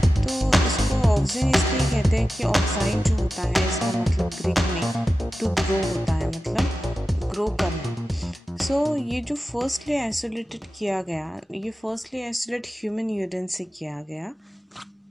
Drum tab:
HH |xxoxxxoxxxoxxxox|xxoxxxoxxxoxxxox|xxoxxxoxxxoxxxox|xxxxxxxxxxxxxxxx|
CP |----x-------x---|----x-------x---|----x-------x---|----------------|
SD |----o-------o---|----o-------o---|----o-------o---|----o-------o---|
BD |o---o---o---o---|o---o---o---o---|o---o---o---o---|o---o---o---o---|

HH |xxxxxxxxxxxxxxxx|xxxxxxxxxxxxxxxx|xxxxxxxxxxxxxxxx|
CP |----------------|----------------|----------------|
SD |----o-------o---|----o-------o---|----o---o---o---|
BD |o---o---o---o---|o---o---o---o---|o---o---o---oo--|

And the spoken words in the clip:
तो इसको ऑक्सीन इसलिए कहते हैं कि ऑक्साइन जो होता है इसका मतलब ग्रीक में टू ग्रो होता है मतलब ग्रो करना। सो so, ये जो फर्स्टली आइसोलेटेड किया गया ये फर्स्टली आइसोलेट ह्यूमन यूरिन से किया गया।